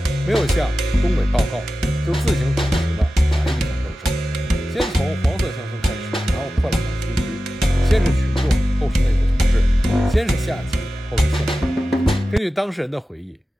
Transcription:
0.05 0.48 C#2 medium
0.05 kick soft
0.05 ride medium
0.34 snare soft
0.49 0.92 A1 medium
0.49 kick soft
0.49 hi-hat pedal medium
0.49 ride medium
0.78 ride medium
0.94 1.37 G1 medium
0.94 kick soft
1.38 1.82 A#1 medium
1.38 kick soft
1.38 hi-hat pedal soft
1.38 ride medium
1.68 ride soft
1.83 2.26 D2 medium
1.83 kick soft
1.83 ride medium
2.13 snare soft
2.27 2.71 C#2 medium
2.27 kick soft
2.27 hi-hat pedal medium
2.27 ride medium
2.57 snare soft
2.57 ride soft
2.72 2.99 E2 medium
2.72 kick soft
2.72 snare soft
2.72 ride medium
3.01 muted upright bass stroke soft
3.01 kick soft
3.16 3.60 D2 medium
3.16 kick soft
3.16 hi-hat pedal soft
3.16 ride medium
3.31 snare soft
3.46 snare soft
3.61 3.88 B1 medium
3.61 kick soft
3.61 ride medium
3.89 muted upright bass stroke soft
4.05 4.49 D2 medium
4.05 kick soft
4.05 hi-hat pedal medium
4.05 ride medium
4.35 ride soft
4.50 4.77 E2 medium
4.50 kick soft
4.50 ride medium
4.79 muted upright bass stroke soft
4.79 snare medium
4.95 5.38 F#2 medium
4.95 kick soft
4.95 hi-hat pedal soft
4.95 ride medium
5.24 kick medium
5.24 ride soft
5.39 5.82 A2 medium
5.39 kick soft
5.39 ride medium
5.84 6.27 G#2 medium
5.84 kick soft
5.84 hi-hat pedal medium
5.84 ride medium
6.13 snare soft
6.28 6.71 E2 medium
6.28 kick soft
6.28 ride medium
6.58 kick soft
6.72 7.16 A1 medium
6.72 kick soft
6.72 hi-hat pedal soft
6.72 ride medium
7.02 ride soft
7.17 7.60 G1 medium
7.17 kick soft
7.17 ride medium
7.46 ride soft
7.61 8.05 F1 medium
7.61 kick soft
7.61 hi-hat pedal medium
7.61 ride medium
7.91 kick soft
7.91 ride soft
8.06 8.49 C2 medium
8.06 kick soft
8.06 ride soft
8.36 snare soft
8.51 8.94 G1 medium
8.51 kick soft
8.51 hi-hat pedal soft
8.51 ride medium
8.95 9.38 F1 medium
8.95 kick soft
8.95 ride medium
9.40 9.83 E1 medium
9.40 kick soft
9.40 hi-hat pedal medium
9.40 ride medium
9.84 10.11 G1 medium
9.84 kick soft
9.84 ride soft
10.14 muted upright bass stroke soft
10.14 kick medium
10.29 10.72 B1 medium
10.29 kick soft
10.29 hi-hat pedal soft
10.29 ride medium
10.73 11.16 A#1 medium
10.73 kick soft
10.73 ride medium
11.18 11.61 D2 medium
11.18 kick soft
11.18 hi-hat pedal medium
11.18 ride medium
11.33 snare soft
11.47 snare soft
11.47 ride soft
11.62 12.05 F2 medium
11.62 high tom soft
11.77 high tom soft
11.93 high tom medium
12.06 12.38 G2 medium
12.06 snare soft
12.06 hi-hat pedal medium

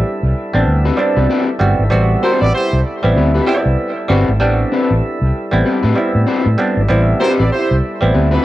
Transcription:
0.00 0.20 G3 loud
0.00 8.45 G3 medium
0.00 0.21 B3 medium
0.00 0.21 C4 medium
0.00 0.25 D4 loud
0.00 8.45 E4 medium
0.00 8.45 A4 medium
0.00 8.45 E5 medium
0.23 0.32 C2 medium
0.54 0.63 A1 loud
0.54 0.86 G3 medium
0.54 0.86 B3 medium
0.54 0.87 C4 medium
0.54 0.87 D4 loud
0.67 0.89 D2 medium
0.85 0.99 C4 medium
0.85 0.98 G4 medium
0.85 0.98 B4 medium
0.97 1.44 G3 medium
0.97 1.44 B3 medium
0.97 1.44 C4 medium
0.97 1.45 D4 loud
1.17 1.26 C2 medium
1.17 1.27 C4 medium
1.17 1.27 G4 medium
1.17 1.26 B4 medium
1.29 1.48 C4 medium
1.29 1.48 G4 medium
1.29 1.49 B4 loud
1.59 1.74 G1 loud
1.59 1.83 G3 medium
1.59 1.84 B3 medium
1.59 1.84 C4 medium
1.59 1.84 F#4 loud
1.79 1.88 G#1 medium
1.90 2.14 A1 medium
1.90 2.70 G3 medium
1.90 2.70 B3 medium
1.90 2.70 C4 medium
1.90 2.71 F#4 loud
2.21 2.45 C4 medium
2.21 2.37 E4 medium
2.21 2.37 G4 medium
2.21 2.45 G4 medium
2.21 2.46 B4 medium
2.21 2.37 C5 loud
2.41 2.50 A1 medium
2.41 2.51 G4 medium
2.41 2.51 B4 medium
2.41 2.51 D5 loud
2.54 2.79 E4 loud
2.54 2.79 G4 loud
2.54 2.79 C5 loud
2.73 2.82 C2 medium
3.03 3.13 A1 medium
3.03 3.35 G3 medium
3.03 3.36 B3 medium
3.03 3.36 C4 medium
3.03 3.36 E4 medium
3.16 3.39 D2 medium
3.16 3.31 C4 medium
3.16 3.31 G4 medium
3.16 3.31 B4 medium
3.34 3.47 C4 medium
3.34 3.44 E4 medium
3.34 3.44 G4 medium
3.34 3.47 G4 medium
3.34 3.44 B4 medium
3.34 3.47 B4 medium
3.46 3.93 G3 medium
3.46 3.93 B3 medium
3.46 3.93 C4 medium
3.46 3.61 E4 medium
3.46 3.94 E4 loud
3.46 3.61 G4 medium
3.46 3.61 C5 loud
3.66 3.75 C2 medium
4.08 4.23 G1 loud
4.08 4.32 G3 medium
4.08 4.33 B3 medium
4.08 4.28 C4 medium
4.08 4.33 C4 medium
4.08 4.33 F#4 loud
4.08 4.28 G4 medium
4.08 4.29 B4 medium
4.29 4.41 G#1 loud
4.40 4.63 A1 loud
4.40 5.19 G3 loud
4.40 5.19 B3 medium
4.40 5.20 C4 medium
4.40 5.20 D4 loud
4.72 4.90 C4 medium
4.72 4.91 G4 medium
4.72 4.91 B4 medium
4.91 4.99 A1 medium
5.22 5.30 C2 medium
5.51 5.62 A1 loud
5.51 5.84 G3 medium
5.51 5.84 B3 medium
5.51 5.85 C4 medium
5.51 5.85 E4 loud
5.65 5.79 C4 medium
5.65 5.80 G4 medium
5.65 5.80 B4 medium
5.83 5.93 A2 loud
5.83 5.96 C4 medium
5.83 5.96 G4 medium
5.83 5.96 B4 medium
5.95 6.42 G3 medium
5.95 6.42 B3 medium
5.95 6.42 C4 medium
5.95 6.43 E4 medium
6.15 6.24 A2 medium
6.27 6.45 C4 medium
6.27 6.46 G4 medium
6.27 6.46 B4 medium
6.27 6.56 C5 medium
6.46 6.55 A2 loud
6.58 6.82 G3 loud
6.58 6.82 B3 medium
6.58 6.82 C4 medium
6.58 6.83 D4 loud
6.58 6.87 G4 medium
6.77 6.86 G#1 medium
6.88 7.12 A1 loud
6.88 7.68 G3 loud
6.88 7.68 B3 medium
6.88 7.68 C4 loud
6.88 7.69 E4 loud
7.20 7.42 C4 medium
7.20 7.36 E4 medium
7.20 7.42 G4 loud
7.20 7.35 G4 medium
7.20 7.43 B4 loud
7.20 7.36 C5 loud
7.40 7.48 A1 medium
7.40 7.49 G4 medium
7.40 7.49 B4 medium
7.40 7.50 D5 loud
7.52 7.77 E4 loud
7.52 7.77 G4 loud
7.52 7.77 C5 loud
7.71 7.80 C2 medium
8.01 8.11 A1 loud
8.01 8.33 G3 medium
8.01 8.34 B3 medium
8.01 8.34 C4 medium
8.01 8.34 E4 medium
8.13 8.37 D2 medium
8.13 8.28 C4 soft
8.13 8.29 G4 medium
8.13 8.29 B4 medium
8.31 8.45 C4 medium
8.31 8.43 E4 medium
8.31 8.45 G4 medium
8.31 8.43 G4 medium
8.31 8.44 B4 medium
8.31 8.43 B4 medium

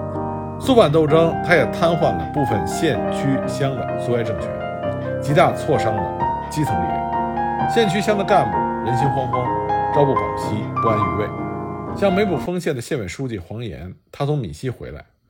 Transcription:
0.00 0.65 G1 soft
0.00 0.65 G2 soft
0.00 0.10 D#3 soft
0.00 0.11 A#3 soft
0.00 0.11 G4 soft
0.00 0.65 D5 soft
0.00 0.66 D#5 medium
0.14 0.59 D#3 soft
0.14 0.59 A#3 soft
0.14 0.59 G4 soft
0.62 1.08 C1 soft
0.62 1.08 C2 soft
1.08 1.53 D#3 soft
1.08 1.53 G3 soft
1.08 1.53 G4 soft
1.08 1.32 F5 medium
1.32 1.56 G5 soft
1.56 2.00 D#3 soft
1.56 2.00 G3 soft
1.56 2.00 G4 soft
1.56 1.91 D#5 medium
1.91 2.03 F5 medium
2.01 2.48 C1 soft
2.01 2.48 C2 soft
2.01 2.37 G5 medium
2.37 2.49 G#5 medium
2.48 2.93 D#3 soft
2.48 2.94 G3 soft
2.48 2.94 G4 soft
2.48 2.73 G5 medium
2.71 2.96 F5 medium
2.94 3.39 D#3 soft
2.94 3.40 G3 soft
2.94 3.40 G4 soft
2.94 3.03 D#5 medium
3.04 3.11 D5 soft
3.04 3.31 D#5 medium
3.33 3.44 D5 medium
3.43 3.89 C1 soft
3.43 3.89 C2 soft
3.43 3.78 D#5 medium
3.77 3.90 F5 medium
3.88 4.34 F3 soft
3.88 4.35 A3 soft
3.88 4.35 F4 soft
3.88 4.26 D#5 medium
4.25 4.38 D5 medium
4.38 4.81 F3 soft
4.38 4.81 A3 soft
4.38 4.81 F4 soft
4.38 4.62 D#5 medium
4.60 4.83 F5 medium
4.83 5.27 C1 soft
4.83 5.27 C2 soft
4.83 5.05 D5 medium
5.05 5.51 C5 soft
5.29 5.72 F3 soft
5.29 5.72 A3 soft
5.29 5.72 F4 soft
5.49 5.74 D#5 medium
5.73 6.17 F3 soft
5.73 6.17 A3 soft
5.73 6.18 F4 soft
5.73 5.98 G5 medium
5.98 6.21 A5 soft
6.20 6.66 D1 soft
6.20 6.66 D2 soft
6.20 6.66 A#5 medium
6.67 7.11 F3 soft
6.67 7.11 A#3 soft
6.67 7.11 F4 soft
6.67 6.90 G5 medium
6.89 7.13 F5 medium
7.13 7.56 F3 soft
7.13 7.56 A#3 soft
7.13 7.56 F4 soft
7.13 7.36 A#5 medium
7.37 7.59 G#5 medium
7.59 8.06 D1 soft
7.59 8.06 D2 soft
7.59 7.82 G5 medium
7.81 8.30 F5 medium
8.07 8.51 F3 soft
8.07 8.51 A#3 soft
8.07 8.51 F4 soft
8.29 8.54 G#5 medium
8.52 8.96 F3 soft
8.52 8.96 A#3 soft
8.52 8.96 F4 soft
8.52 8.88 A#5 medium
8.87 8.99 G5 medium
8.99 9.46 C1 soft
8.99 9.46 C2 soft
8.99 9.34 G#5 medium
9.33 9.46 C6 medium
9.45 9.91 D#3 soft
9.45 9.91 C4 soft
9.45 9.91 G#4 soft
9.45 9.70 A#5 medium
9.69 9.94 G#5 medium
9.93 10.38 D#3 soft
9.93 10.38 C4 soft
9.93 10.38 G#4 soft
9.93 10.18 A#5 medium
10.16 10.76 C6 medium
10.42 10.88 C1 soft
10.42 10.88 C2 soft
10.76 10.89 D6 medium
10.86 11.34 D#3 soft
10.86 11.34 G#3 soft
10.86 11.34 F4 soft
10.86 10.95 C6 medium
10.96 11.03 D6 medium
11.01 11.38 C6 medium
11.38 11.83 D#3 soft
11.38 11.83 G#3 soft
11.38 11.83 F4 soft
11.87 12.33 A#0 soft
11.87 12.33 A#1 soft
12.08 12.46 F5 medium
12.34 12.46 D3 soft
12.34 12.46 A#3 soft
12.34 12.46 F4 soft

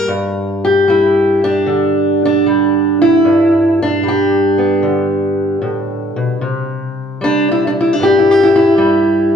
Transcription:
0.00 0.87 G3 medium
0.08 3.24 G2 medium
0.65 1.69 G4 medium
0.88 2.46 G3 medium
0.88 1.43 E4 medium
1.44 2.22 D4 loud
1.66 3.22 D3 medium
2.25 3.01 D4 medium
2.46 4.03 G3 medium
3.02 3.80 E4 loud
3.25 5.61 G2 medium
3.82 4.86 D4 medium
4.03 7.21 G3 medium
4.08 5.65 G4 medium
4.58 6.39 B3 soft
4.83 6.38 D3 medium
5.62 6.16 A2 medium
6.16 6.42 B2 medium
6.41 8.00 C3 medium
7.21 8.77 G3 medium
7.21 7.49 D4 loud
7.51 7.67 E4 medium
7.67 7.70 D4 medium
7.81 7.93 E4 medium
7.93 8.18 D4 loud
8.00 9.36 G2 medium
8.00 8.28 G4 loud
8.19 8.42 E4 medium
8.31 9.35 G4 medium
8.43 8.48 E4 medium
8.56 9.36 E4 loud
8.78 9.36 G3 medium

